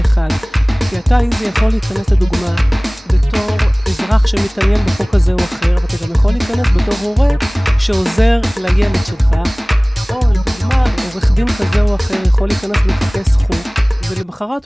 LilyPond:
<<
  \new Staff \with { instrumentName = "Acid bass" } { \clef bass \time 4/4 \key fis \minor \tempo 4 = 118 r8 fis,16 r16 fis,16 fis,16 fis,16 a,16 fis,16 fis,16 e,16 r8. a,16 a,16 | fis,16 fis16 e,16 fis,16 fis,16 fis,16 r8 fis,16 cis16 e,16 fis,16 fis,16 r16 e,16 r16 | r8 fis,16 r16 fis,16 fis,16 fis,16 a,16 fis,16 fis,16 e,16 r8. a,16 a,16 | fis,16 fis16 e,16 fis,16 fis,16 fis,16 r8 fis,16 cis16 e,16 fis,16 fis,16 r16 e,16 r16 |
r8 fis,16 r16 fis,16 fis,16 fis,16 a,16 fis,16 fis,16 e,16 r8. a,16 a,16 | fis,16 fis16 e,16 fis,16 fis,16 fis,16 r8 fis,16 cis16 e,16 fis,16 r8 e,16 r16 | r8 fis,16 r16 fis,16 fis,16 fis,16 a,16 fis,16 fis,16 e,16 r8. a,16 a,16 | }
  \new DrumStaff \with { instrumentName = "Drums" } \drummode { \time 4/4 <hh bd ss tamb>8 <hho sn tamb>16 <hh ss tamb>16 <hc hh bd tamb>16 <sn tamb>16 <hho ss sn tamb>16 <hh tamb>16 <hh bd tamb>16 <hh ss>16 <hho sn tamb>16 <hh sn tamb>16 <hc hh bd ss tamb>16 <hh tamb>16 <hho tamb>16 <hh ss tamb>16 | <hh bd tamb>16 <hh tamb>16 <hho ss sn tamb>16 <hh tamb>16 <hc hh bd tamb>16 <ss sn tamb>16 <hho sn tamb>16 <hh tamb>16 <hh bd ss tamb>16 hh16 <hc hho sn tamb>16 <hh ss sn tamb>16 <hc hh bd tamb>16 <hh tamb>16 <hho ss tamb>16 <hh sn tamb>16 | <hh bd tamb>16 ss16 <hho sn tamb>16 <hh tamb>16 <hc hh bd ss tamb>16 <sn tamb>16 <hho sn tamb>16 <hh ss tamb>16 <hh bd tamb>16 hh16 <hho ss sn tamb>16 <hh sn tamb>16 <hc hh bd tamb>16 <hh ss tamb>16 <hho tamb>16 <hh tamb>16 | <hh bd ss tamb>16 <hh tamb>16 <hho sn tamb>16 <hh ss tamb>16 <hc hh bd tamb>16 <sn tamb>16 <hho ss sn tamb>16 <hh tamb>16 <hh bd tamb>16 <hh ss>16 <hc hho sn tamb>16 <hh sn tamb>16 <hc hh bd ss tamb>16 <hh tamb>16 <hho tamb>16 <hh ss sn tamb>16 |
<hh bd ss tamb>8 <hho sn tamb>16 <hh ss tamb>16 <hc hh bd tamb>16 <sn tamb>16 <hho ss sn tamb>16 <hh tamb>16 <hh bd tamb>16 <hh ss>16 <hho sn tamb>16 <hh sn tamb>16 <hc hh bd ss tamb>16 <hh tamb>16 <hho tamb>16 <hh ss>16 | <hh bd tamb>16 <hh tamb>16 <hho ss sn tamb>16 <hh tamb>16 <hc hh bd tamb>16 <ss sn tamb>16 <hho sn tamb>16 <hh tamb>16 <hh bd ss tamb>16 hh16 <hc hho sn tamb>16 <hh ss sn tamb>16 <hc hh bd tamb>16 <hh tamb>16 <hho ss tamb>16 <hh sn tamb>16 | <hh bd tamb>16 ss16 <hho sn tamb>16 <hh tamb>16 <hc hh bd ss tamb>16 <sn tamb>16 <hho sn tamb>16 <hh ss tamb>16 <hh bd tamb>16 hh16 <hho ss sn tamb>16 <hh sn tamb>16 <hc hh bd tamb>16 <hh ss tamb>16 <hho tamb>16 <hh tamb>16 | }
>>